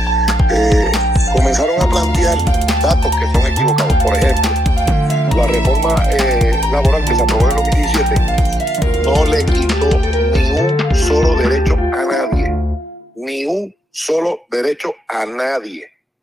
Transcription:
Already playing: 808-style bass A#1
0.07 clean electric guitar A5
0.28 violin section F5, snare, clap
0.39 808-style bass A#1, clean electric guitar G5, kick
0.50 clean electric guitar F5, violin section A#5
0.72 808-style bass A#1, kick
0.83 clean electric guitar A5
0.94 clean electric guitar G5, snare, clap
1.15 808-style bass A#1, violin section A5, kick
1.27 clean electric guitar F5
1.37 808-style bass A#1, violin section G5, kick
1.59 clean electric guitar E5, violin section F5
1.77 grand piano D3 F3
1.81 808-style bass D2, grand piano A3, violin section F5, clean electric guitar A#5, kick, closed hi-hat
1.86 grand piano F4
1.93 closed hi-hat
2.03 closed hi-hat
2.15 808-style bass D2, clean electric guitar A5, kick, closed hi-hat
2.25 closed hi-hat
2.32 closed hi-hat
2.37 808-style bass F2, closed hi-hat
2.47 808-style bass D2, clean electric guitar F5, violin section G5, kick, closed hi-hat
2.54 closed hi-hat
2.61 closed hi-hat
2.68 clean electric guitar G5, violin section A5, snare, clap, closed hi-hat
2.81 closed hi-hat
2.91 808-style bass D2, violin section G5, kick, closed hi-hat
3.02 clean electric guitar A5, closed hi-hat
3.12 clean electric guitar A#5, closed hi-hat
3.34 808-style bass D2, violin section A5, kick, closed hi-hat
3.56 808-style bass D3, clean electric guitar A5, closed hi-hat
3.68 closed hi-hat
3.78 violin section F5, snare, clap, closed hi-hat
3.90 808-style bass D2, clean electric guitar G5, kick, closed hi-hat
4.00 clean electric guitar F5, violin section A5, closed hi-hat
4.07 closed hi-hat
4.15 closed hi-hat
4.21 808-style bass D2, kick, closed hi-hat, open hi-hat
4.29 closed hi-hat
4.34 clean electric guitar A5, closed hi-hat
4.44 clean electric guitar G5, snare, clap, closed hi-hat
4.56 closed hi-hat
4.66 808-style bass D2, violin section G5, kick, closed hi-hat
4.77 clean electric guitar F5, closed hi-hat
4.85 grand piano D3 F3 A3, 808-style bass D3, kick, closed hi-hat
4.90 grand piano F4
5.10 clean electric guitar E5, violin section F5, closed hi-hat
5.27 grand piano C#3 E3, clean electric guitar A#5
5.31 808-style bass A1, grand piano A3, violin section E5, kick, closed hi-hat
5.36 grand piano E4
5.43 closed hi-hat
5.54 closed hi-hat
5.64 808-style bass A1, clean electric guitar A5, kick, closed hi-hat
5.75 closed hi-hat
5.83 closed hi-hat
5.90 closed hi-hat
5.97 808-style bass A1, clean electric guitar F5, violin section G5, kick, closed hi-hat
6.04 closed hi-hat
6.12 closed hi-hat
6.19 clean electric guitar G5, violin section A5, snare, clap, closed hi-hat
6.31 closed hi-hat
6.41 808-style bass A1, violin section G5, kick, closed hi-hat
6.52 clean electric guitar A5, closed hi-hat
6.63 clean electric guitar A#5, closed hi-hat
6.85 808-style bass A#1, violin section A5, kick, closed hi-hat
7.02 grand piano D3 F3
7.07 grand piano A#3, clean electric guitar A5, closed hi-hat
7.11 grand piano F4
7.19 closed hi-hat
7.28 violin section F5, snare, clap, closed hi-hat
7.40 808-style bass A#1, clean electric guitar G5, kick, closed hi-hat
7.51 clean electric guitar F5, violin section A#5, closed hi-hat
7.58 closed hi-hat
7.65 closed hi-hat
7.72 808-style bass A#1, kick, open hi-hat
7.83 clean electric guitar A5, closed hi-hat
7.94 clean electric guitar G5, snare, clap, closed hi-hat
8.06 closed hi-hat
8.14 808-style bass A#1, grand piano D3 F3 A#3, violin section A5, kick, closed hi-hat
8.18 grand piano F4
8.28 clean electric guitar F5, closed hi-hat
8.38 808-style bass A#1, violin section G5, kick, closed hi-hat
8.45 closed hi-hat
8.53 closed hi-hat
8.60 clean electric guitar E5, violin section F5, closed hi-hat
8.67 closed hi-hat
8.75 grand piano D3, closed hi-hat
8.82 808-style bass D2, grand piano F3, clean electric guitar A#4, violin section F5, kick, closed hi-hat
8.86 grand piano F4
8.94 closed hi-hat
9.04 closed hi-hat
9.15 808-style bass D2, clean electric guitar A4, kick, closed hi-hat
9.26 closed hi-hat
9.33 closed hi-hat
9.37 808-style bass F2, closed hi-hat
9.47 808-style bass D2, clean electric guitar F4, violin section G5, kick, closed hi-hat
9.55 closed hi-hat
9.62 closed hi-hat
9.69 clean electric guitar G4, violin section A5, snare, clap, closed hi-hat
9.81 closed hi-hat
9.91 808-style bass D2, violin section G5, kick, closed hi-hat
10.03 clean electric guitar A4, closed hi-hat
10.13 clean electric guitar A#4, closed hi-hat
10.35 808-style bass D2, violin section A5, kick, closed hi-hat
10.57 808-style bass D3, clean electric guitar A4, closed hi-hat
10.69 closed hi-hat
10.79 violin section F5, snare, clap, closed hi-hat
10.90 808-style bass D2, clean electric guitar G4, kick, closed hi-hat
11.01 clean electric guitar F4, violin section A5, closed hi-hat
11.08 closed hi-hat
11.15 closed hi-hat
11.22 808-style bass D2, kick, closed hi-hat, open hi-hat
11.30 closed hi-hat
11.34 clean electric guitar A4, closed hi-hat
11.44 clean electric guitar G4, snare, clap, closed hi-hat
11.57 closed hi-hat
11.66 808-style bass D2, violin section G5, kick, closed hi-hat
11.78 clean electric guitar F4, closed hi-hat
12.10 clean electric guitar E4, violin section F5
12.32 808-style bass D2, grand piano D3 A3 F4, clean electric guitar F4, violin section F5, kick, crash

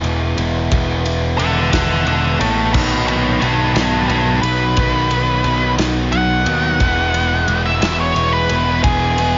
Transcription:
Already playing: distorted electric guitar E3 G#3 B3 E4
0.03 picked electric bass E1, ride
0.37 picked electric bass E1, distorted electric guitar G#3 B3 E4, ride
0.71 picked electric bass E1, distorted electric guitar E3 G#3 B3 E4, kick, ride
1.05 distorted electric guitar G#3 B3 E4, ride
1.38 picked electric bass E1, distorted electric guitar E3 G#3 B3 E4, lead electric guitar D5 F#5, ride
1.72 picked electric bass E1, distorted electric guitar E3 G#3 B3 E4, lead electric guitar D5 F#5, kick, snare, ride
2.06 picked electric bass E1, lead electric guitar D5 F#5, ride
2.39 picked electric bass A1, distorted electric guitar G#3 B3 E4, lead electric guitar E4 C#5, ride
2.73 picked electric bass B1, distorted electric guitar B2 D#3 F#3 B3 D#4, lead electric guitar A4 C#5, kick, crash
3.07 distorted electric guitar F#3 B3 D#4, lead electric guitar A4 C#5, ride
3.41 picked electric bass B1, distorted electric guitar D#3 F#3 B3 D#4, lead electric guitar G4 B4, ride
3.74 picked electric bass B1, distorted electric guitar B2 D#3 F#3 B3 D#4, lead electric guitar G4 B4, snare, ride
4.07 picked electric bass B1, lead electric guitar G4 B4, ride
4.42 picked electric bass B1, distorted electric guitar F#3 B3 D#4, lead electric guitar B4, ride
4.77 picked electric bass B1, distorted electric guitar B2 D#3 F#3 B3 D#4, kick, ride
5.11 distorted electric guitar F#3 B3 D#4, ride
5.44 picked electric bass B1, distorted electric guitar D#3 F#3 B3 D#4, ride
5.78 picked electric bass B1, distorted electric guitar B2 D#3 F#3 B3 D#4, snare, ride
6.12 picked electric bass B1, lead electric guitar F#5, ride
6.45 picked electric bass D#2, distorted electric guitar F#3 B3 D#4, ride
6.80 picked electric bass E1, distorted electric guitar E3 G#3 B3 E4, kick, ride
7.14 distorted electric guitar G#3 B3 E4, ride
7.48 picked electric bass E1, distorted electric guitar E3 G#3 B3 E4, ride
7.66 lead electric guitar E5
7.81 picked electric bass E1, distorted electric guitar E3 G#3 B3 E4, snare, ride
8.00 lead electric guitar C#5
8.16 picked electric bass E1, ride
8.33 lead electric guitar B4
8.49 picked electric bass E1, distorted electric guitar G#3 B3 E4, ride
8.83 picked electric bass E1, distorted electric guitar E3 G#3 B3 E4, lead electric guitar G#4, kick, ride
9.17 distorted electric guitar G#3 B3 E4, ride

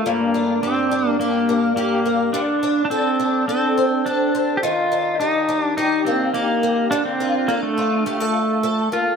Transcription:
Already playing: twelve-string acoustic guitar D3 A#3 F4 A4
0.06 twelve-string acoustic guitar G2, pedal steel guitar A#3
0.34 twelve-string acoustic guitar D4
0.63 pedal steel guitar C4, twelve-string acoustic guitar G4
0.91 twelve-string acoustic guitar D4
1.09 pedal steel guitar A#3
1.20 pedal steel guitar A#3, twelve-string acoustic guitar G4
1.49 twelve-string acoustic guitar A#3
1.76 pedal steel guitar A#3, twelve-string acoustic guitar G4
2.06 twelve-string acoustic guitar A#3
2.33 twelve-string acoustic guitar D3, pedal steel guitar D4
2.63 twelve-string acoustic guitar D4
2.85 pedal steel guitar D4
2.90 pedal steel guitar C4, twelve-string acoustic guitar A4
3.19 twelve-string acoustic guitar D4
3.48 pedal steel guitar C4, twelve-string acoustic guitar A4
3.78 twelve-string acoustic guitar C4
4.06 pedal steel guitar D4, twelve-string acoustic guitar A4
4.35 twelve-string acoustic guitar C4
4.57 pedal steel guitar G4
4.63 twelve-string acoustic guitar D#3, pedal steel guitar F4
4.92 twelve-string acoustic guitar D4
5.20 pedal steel guitar D#4, twelve-string acoustic guitar G4
5.49 twelve-string acoustic guitar D4
5.63 pedal steel guitar D4
5.77 pedal steel guitar D#4, twelve-string acoustic guitar G4
6.05 twelve-string acoustic guitar A#3, pedal steel guitar C4
6.34 pedal steel guitar A#3, twelve-string acoustic guitar G4
6.63 twelve-string acoustic guitar A#3
6.91 twelve-string acoustic guitar D3, pedal steel guitar D4
7.05 pedal steel guitar C4
7.20 twelve-string acoustic guitar F4
7.48 pedal steel guitar A#3, twelve-string acoustic guitar A4
7.63 pedal steel guitar A3
7.78 twelve-string acoustic guitar F4
8.06 pedal steel guitar A3, twelve-string acoustic guitar G4
8.20 twelve-string acoustic guitar A4
8.63 twelve-string acoustic guitar A4
8.92 twelve-string acoustic guitar A#3, pedal steel guitar F4

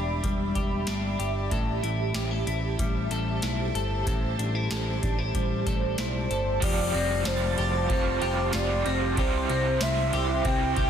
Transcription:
Already playing: picked electric bass E1, clean electric guitar E3 G3 D4 G4, ambient pad G4 D5 E5 B5
0.23 picked electric bass E1, clean electric guitar G3, kick, closed hi-hat
0.55 picked electric bass E1, clean electric guitar G4, kick, closed hi-hat
0.87 picked electric bass G1, clean electric guitar D4, snare, closed hi-hat
1.19 picked electric bass G1, clean electric guitar G4, closed hi-hat
1.51 picked electric bass A1, clean electric guitar A2 A4, ambient pad G4 C5 A5, kick, closed hi-hat
1.83 picked electric bass A1, clean electric guitar E4, closed hi-hat
2.14 picked electric bass A1, clean electric guitar G4, snare, closed hi-hat
2.31 clean electric guitar A4
2.47 picked electric bass A1, clean electric guitar E4, closed hi-hat
2.79 picked electric bass A1, clean electric guitar G3, kick, closed hi-hat
3.10 picked electric bass A1, clean electric guitar A4, closed hi-hat
3.42 picked electric bass B1, clean electric guitar E4, snare, closed hi-hat
3.75 picked electric bass G1, clean electric guitar A4, closed hi-hat
4.06 picked electric bass A1, clean electric guitar A2 A4, ambient pad D5, kick, closed hi-hat
4.38 picked electric bass A1, clean electric guitar D4, closed hi-hat
4.55 clean electric guitar E4
4.70 picked electric bass A1, clean electric guitar A4, snare, closed hi-hat
5.03 picked electric bass A1, clean electric guitar D4, kick, closed hi-hat
5.18 clean electric guitar E4
5.34 picked electric bass A1, clean electric guitar G3, kick, closed hi-hat
5.66 picked electric bass A1, clean electric guitar A4, kick, closed hi-hat
5.98 picked electric bass B1, clean electric guitar E4, soft synth lead C5, snare, closed hi-hat
6.30 picked electric bass G1, clean electric guitar A4, closed hi-hat
6.60 picked electric bass F1, overdriven electric guitar F3 G3 C4, clean electric guitar F3 G4, ambient pad G4 C5 F5 C6, soft synth lead D5, kick, crash, ride
6.66 overdriven electric guitar F4
6.92 picked electric bass F1, clean electric guitar C4, synth texture A5, ride
7.25 picked electric bass F1, clean electric guitar F4, soft synth lead C5, snare, ride, tambourine
7.58 picked electric bass F1, clean electric guitar G4, ride
7.89 picked electric bass F1, overdriven electric guitar F3 G3 C4 F4, clean electric guitar C4, soft synth lead C5, kick, ride
8.22 picked electric bass F1, clean electric guitar G4, ride
8.53 picked electric bass F1, overdriven electric guitar F3 G3 C4 F4, clean electric guitar F4, soft synth lead D5, snare, ride, tambourine
8.85 picked electric bass F1, clean electric guitar C4, ride
9.15 picked electric bass C2, overdriven electric guitar C3 E3 G3, clean electric guitar C3 G4, ambient pad G4 E5, soft synth lead C5, kick, ride
9.20 overdriven electric guitar C4 E4
9.50 picked electric bass C2, clean electric guitar C4, ride
9.81 picked electric bass C2, clean electric guitar E4, soft synth lead E5, snare, ride, tambourine
10.13 picked electric bass C2, clean electric guitar G4, ride
10.44 picked electric bass C2, overdriven electric guitar E3 G3 C4 E4, clean electric guitar C4, soft synth lead G5, kick, ride
10.77 picked electric bass C2, clean electric guitar G4, kick, ride

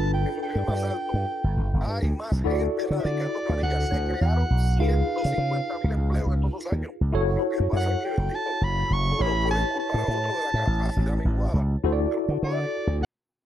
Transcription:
Already playing: slap bass G1, tine electric piano D4 F4 A4 B4, soprano saxophone A5
0.14 soprano saxophone G5
0.43 soprano saxophone G5
0.55 slap bass G2
0.68 slap bass G2
1.14 slap bass G2
1.44 slap bass G1
1.57 slap bass G1
1.74 slap bass G1
1.87 slap bass G2
2.02 slap bass D2
2.31 slap bass C2
2.44 slap bass D2, tine electric piano E4 F#4 A4 D5
2.90 slap bass D3
2.99 soprano saxophone E5
3.04 slap bass D3, soprano saxophone D5
3.49 slap bass D2
3.63 slap bass D2, soprano saxophone F#5
3.92 slap bass D2
4.21 slap bass E2, soprano saxophone F#5
4.50 slap bass B1
4.79 slap bass C#2, tine electric piano D#4 F4 G#4 B4, soprano saxophone F5
5.25 slap bass C#3
5.38 slap bass C#3
5.84 slap bass C#2
5.97 slap bass C#2
6.26 slap bass C#2
6.72 slap bass D#2
7.01 slap bass C#2
7.12 slap bass F#1, tine electric piano E4 F#4 A4 C#5
7.60 slap bass F#2
7.73 slap bass F#2, soprano saxophone F#5
8.05 soprano saxophone G5
8.17 slap bass F#1
8.35 soprano saxophone A5
8.61 slap bass F#1, soprano saxophone B5
8.90 slap bass F#1, soprano saxophone C#6
9.19 slap bass A1, tine electric piano E4 G4 B4 C#5, soprano saxophone B5
9.51 soprano saxophone A5
9.80 soprano saxophone A5
9.94 slap bass A2
10.08 slap bass A2
10.54 slap bass A2
10.67 slap bass A1
10.96 slap bass A1
11.25 slap bass A1
11.54 slap bass C#2
11.84 slap bass D2, tine electric piano E4 F#4 A4 C5
11.92 tine electric piano D5
12.28 slap bass D3
12.43 slap bass D3, soprano saxophone D5
12.87 slap bass D2
13.01 slap bass D2

